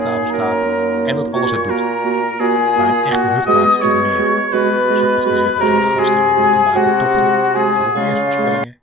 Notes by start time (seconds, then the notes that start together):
Already playing: F#2 A#3 D#4
0.00 G#4 G#5
0.30 F#2 A#4 A#5
0.66 A#3 D#4
1.34 A#2 A#3 F#4 C#5 C#6
1.69 A#3 F#4 A#4 A#5
2.04 A#3 F#4
2.40 A#2 A#3 F#4 G#4 G#5
2.76 A#3 F#4
3.12 A#3 F#4 F#5
3.46 B2 G#3 F#4 D#5 D#6
3.81 G#3 F#4 C#5 C#6
4.17 G#3 F#4
4.52 B2 G#3 F#4 B4 B5
4.90 G#3 F#4
5.25 G#3 F#4 B4 B5
5.60 C3 G#3 F#4 A#4 A#5
5.98 G#3 F#4 G#4 G#5
6.36 G#3 F#4
6.75 C3 G#3 F#4 F#5
7.14 G#3 F#4
7.54 G#3 F#4 G#4 G#5
7.94 C#3 G#3 F4 G#4 F5
8.38 G#3 G#4